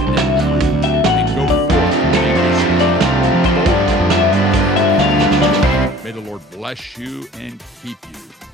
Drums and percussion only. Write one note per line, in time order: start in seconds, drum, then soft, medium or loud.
0.17 snare loud
0.17 closed hi-hat medium
0.39 closed hi-hat medium
0.60 kick loud
0.60 closed hi-hat medium
0.82 closed hi-hat medium
1.04 snare loud
1.04 closed hi-hat medium
1.27 closed hi-hat medium
1.48 kick medium
1.48 closed hi-hat medium
1.70 kick loud
1.70 closed hi-hat loud
1.91 snare soft
1.91 closed hi-hat medium
2.13 snare loud
2.13 closed hi-hat loud
2.35 closed hi-hat medium
2.58 snare soft
2.58 closed hi-hat loud
2.79 snare soft
2.79 closed hi-hat medium
3.00 snare loud
3.00 closed hi-hat loud
3.23 closed hi-hat medium
3.44 kick medium
3.44 closed hi-hat medium
3.66 kick loud
3.66 closed hi-hat medium
3.88 kick medium
3.88 snare soft
3.88 closed hi-hat medium
4.10 snare loud
4.10 closed hi-hat medium
4.33 closed hi-hat medium
4.54 kick loud
4.54 closed hi-hat loud
4.76 closed hi-hat medium
4.98 snare medium
5.19 snare medium
5.31 snare medium
5.42 snare loud
5.52 snare medium
5.63 kick loud
5.63 crash medium